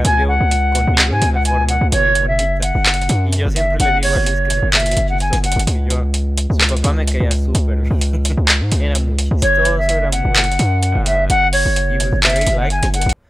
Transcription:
0.05 C#2 G#5, closed hi-hat
0.28 F#5
0.40 C#2
0.51 closed hi-hat
0.75 closed hi-hat
0.87 C#2
0.98 clap, closed hi-hat
1.11 G#2 G#5
1.22 C#2, closed hi-hat
1.34 F#5
1.45 G#5, closed hi-hat
1.69 F#5, closed hi-hat
1.81 C#2
1.92 F#1 C#5, closed hi-hat
2.15 closed hi-hat
2.28 E5
2.39 closed hi-hat
2.62 F#5, closed hi-hat
2.75 F#1
2.86 clap, closed hi-hat
2.94 closed hi-hat
3.02 closed hi-hat
3.09 F#2, closed hi-hat
3.33 closed hi-hat
3.45 F#1
3.56 E5, closed hi-hat
3.79 F#1 F#5, closed hi-hat
4.03 C#5, open hi-hat
4.16 F#1
4.26 closed hi-hat
4.50 closed hi-hat
4.62 F#1
4.73 E5, clap, closed hi-hat
4.80 closed hi-hat
4.86 closed hi-hat
4.91 closed hi-hat
4.97 F#1, closed hi-hat
5.09 F#5
5.20 G#5, closed hi-hat
5.33 F#1, closed hi-hat
5.44 F#5, closed hi-hat
5.52 closed hi-hat
5.56 F#1, closed hi-hat
5.67 C#2, closed hi-hat
5.90 closed hi-hat
6.14 closed hi-hat
6.38 closed hi-hat
6.50 C#2
6.61 clap, closed hi-hat
6.69 closed hi-hat
6.77 closed hi-hat
6.84 C#2, closed hi-hat
7.07 closed hi-hat
7.20 C#2
7.31 closed hi-hat
7.55 C#2, closed hi-hat
7.91 C#2
8.01 closed hi-hat
8.25 closed hi-hat
8.37 C#2
8.48 clap, closed hi-hat
8.61 G#2
8.72 C#2, closed hi-hat
8.95 closed hi-hat
9.19 closed hi-hat
9.31 C#2
9.42 F#1 C#5, closed hi-hat
9.65 closed hi-hat
9.78 E5
9.89 closed hi-hat
10.12 F#5, closed hi-hat
10.25 F#1
10.36 clap, closed hi-hat
10.44 closed hi-hat
10.52 closed hi-hat
10.59 F#2, closed hi-hat
10.83 closed hi-hat
10.95 F#1
11.06 E5, closed hi-hat
11.29 F#1 F#5, closed hi-hat
11.53 C#5, open hi-hat
11.66 F#1
11.76 closed hi-hat
12.00 closed hi-hat
12.12 F#1
12.23 E5, clap, closed hi-hat
12.30 closed hi-hat
12.36 closed hi-hat
12.41 closed hi-hat
12.47 F#1, closed hi-hat
12.59 F#5
12.70 G#5, closed hi-hat
12.83 F#1, closed hi-hat
12.94 F#5, closed hi-hat
13.01 closed hi-hat
13.06 F#1, closed hi-hat

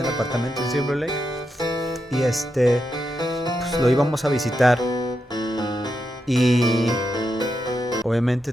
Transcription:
0.04 D3 C5
0.30 C3
0.56 B2 D5
1.08 D3 G4
1.60 E3 A4
2.13 D3
2.66 C3
2.92 D3
3.19 E3
3.46 F3
3.72 E3 B4
4.26 D3
4.52 C3
4.78 B2
5.31 A2
5.58 G#2
5.85 C3
6.36 B2 E5
6.62 A2 D5
6.88 G2 C5
7.14 A2
7.40 C3 B4
7.66 B2
7.92 A2 C5

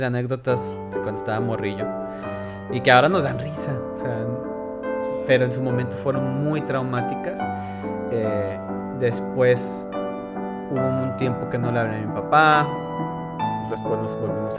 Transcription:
0.48 G2 A4
0.93 G3 D4 G4 B4
1.37 G3 D4 G4
1.79 G3 D4 G4 E5
2.23 G2 D#5
2.69 G3 C4 G4
3.11 F#2 D5
3.56 A3 C4 D4
4.00 A3 C4 D4
4.43 A3 C4 D4
4.83 A3 C4 D4 C5
5.28 A3 C4 D4
5.69 G2 B4
6.13 G3 B3 D4 D5
6.56 G3 B3 D4
6.97 G3 B3 D4 G5
7.40 G2 F#5
7.82 A3 C4 D4
8.24 G2 E5
8.68 G3 B3 D4
9.11 G3 B3 D4
9.54 G3 B3 D4
9.92 G3 B3 D4 D5
10.35 G3 B3 D4
10.76 G2 E5
11.21 E3 B3 D4
11.62 E3 B3 D4
12.08 E3 B3 D4
12.52 E3 B3 D4 B5
12.99 E3 B3 D4
13.39 A2 A5
13.85 E3 A3 C#4
14.28 E3 A3 C#4

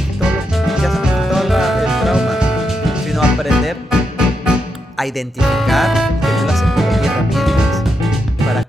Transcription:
0.10 G1 G3, closed hi-hat, shekere
0.22 E3 F#3 A3 C#4 G4, kick, closed hi-hat, high conga, low conga, shekere
0.38 closed hi-hat, shekere
0.48 E2 A3, shekere
0.53 closed hi-hat
0.64 C#4 G4, closed hi-hat, high conga, shekere
0.68 snare
0.76 C#2 F#3 G3, closed hi-hat, high conga, low conga, shekere
0.91 closed hi-hat, high conga, shekere
1.04 B1 C#3 F#3 A3 D4 F#4, kick, closed hi-hat, shekere
1.20 closed hi-hat, shekere
1.30 B2, high conga, low conga, shekere
1.35 snare, closed hi-hat
1.48 F#2 A3, kick, closed hi-hat, shekere
1.58 C#3 A3 D4 F#4, shekere
1.63 snare, closed hi-hat
1.73 B1, muted clean electric guitar stroke, shekere
1.79 closed hi-hat
1.84 A3 B3 D4 F#4, low conga, shekere
1.89 open hi-hat
2.01 F#3 A3, kick, snare, shekere
2.12 B2 F#3, high conga, shekere
2.17 closed hi-hat
2.29 snare, closed hi-hat, shekere
2.40 A1 A3 D4 F#4, kick, closed hi-hat, high conga, low conga, shekere
2.56 E3, snare, closed hi-hat, shekere
2.67 muted fingered electric bass stroke, closed hi-hat, shekere
2.82 B1 D3 D4 F#4, snare, closed hi-hat, high conga, shekere
2.95 F#3, muted fingered electric bass stroke, open hi-hat, low conga, shekere
3.09 A1, high conga, shekere
3.22 B1 B2 D3 F#3 B3 D4 F#4, kick, snare, high conga, shekere
3.49 B1 B2 D3 F#3 B3 D4 F#4, kick, snare, high conga, shekere
3.91 B1 B2 D3 F#3 B3 D4 F#4, kick, snare, high conga, shekere
4.18 B1 B2 D3 F#3 B3 D4 F#4, kick, snare, high conga, shekere
4.46 B1 B2 D3 F#3 B3 D4 F#4, kick, snare, high conga, shekere
5.38 A1 C#3 E3 A3 C#4 G4, kick, snare, crash, high conga, low conga, shekere
5.54 A1
5.67 B2 E4, kick, snare, closed hi-hat, high conga, low conga, shekere
5.82 A1 A3 C#4 G4, snare, closed hi-hat
5.94 C#3 E4, closed hi-hat, high conga, shekere
6.09 E3, kick
6.21 A2 E3 A3 C#4 G4, open hi-hat, high conga, low conga, shekere
6.36 G3, closed hi-hat
6.48 E2 G3 B3, closed hi-hat, high conga, shekere
6.65 kick, snare, high conga
6.76 A2 E3 A3 C#4, muted clean electric guitar stroke, snare, closed hi-hat, high conga, shekere
6.80 A3
6.91 F#3, kick, snare, closed hi-hat
7.01 E3 A3 C#4 G4, closed hi-hat, high conga, shekere
7.07 B3
7.18 A1 E3, high conga
7.29 G3, closed hi-hat, low conga, shekere
7.34 C#4
7.46 C#2, kick, snare, closed hi-hat
7.57 E3 A3 C#4 G4, kick, closed hi-hat, high conga, low conga, shekere
7.72 A1 F#3
7.86 kick, snare, closed hi-hat, high conga, low conga, shekere
7.99 A1 E3 A3 C#4 G4, snare, closed hi-hat
8.12 C#3, closed hi-hat, high conga, shekere
8.28 kick
8.39 A2 E3 A3 C#4 G4, open hi-hat, low conga, shekere
8.55 E3

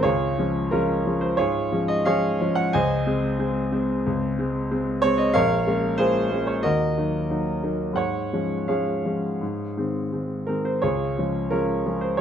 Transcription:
0.03 C#2 F4 G#4 C#5
0.38 F3 G#3 C#4
0.71 F3 G#3 C#4 F4 A#4
1.06 F3 G#3 C#4
1.21 C5
1.37 G#2 F4 G#4 C#5
1.72 F3 G#3 C#4
1.88 D#5
2.05 F3 G#3 C#4 G#4 C#5 F5
2.40 F3 G#3 C#4
2.55 F#5
2.73 C#2 C5 D#5 G#5
3.07 G#3 C4
3.39 G#3 C4
3.72 G#3 C4
4.06 C#2
4.39 G#3 C4
4.71 G#3 C4
5.02 G#3 C4 C#5
5.18 D#5
5.34 A#1 A#4 C#5 F5
5.67 G#3 A#3 C#4
5.98 G#3 A#3 C#4 F4 G#4 C5
6.32 G#3 A#3 C#4
6.47 C#5
6.63 D#2 F#4 A#4 D#5
6.98 F#3 A#3 D#4
7.30 F#3 A#3 D#4
7.63 F#3 A#3 D#4
7.93 G#2 C#5 F#5
8.33 F3 G#3 C#4
8.68 F3 G#3 C#4 G#4 C#5 F5
9.05 F3 G#3 C#4
9.41 G#2
9.77 D#3 G#3 C4
10.12 D#3 G#3 C4
10.47 D#3 G#3 C4 A#4
10.65 C5
10.82 C#2 F4 G#4 C#5
11.18 F3 G#3 C#4
11.50 F3 G#3 C#4 F4 A#4
11.86 F3 G#3 C#4
12.01 C5

